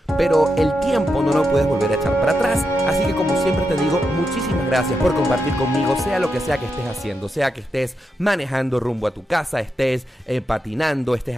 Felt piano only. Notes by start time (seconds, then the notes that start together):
0.09 C#4
0.58 C#4
1.08 D#4
1.32 C#4
1.81 G#4
2.06 C#4
2.55 C#4
3.04 D#4
3.28 C#4
3.78 G#4
4.02 C4
4.52 C4
5.00 D#4
5.25 C4
5.74 D#4
5.99 B3
6.48 B3
6.97 C#4
7.22 B3
7.71 F#4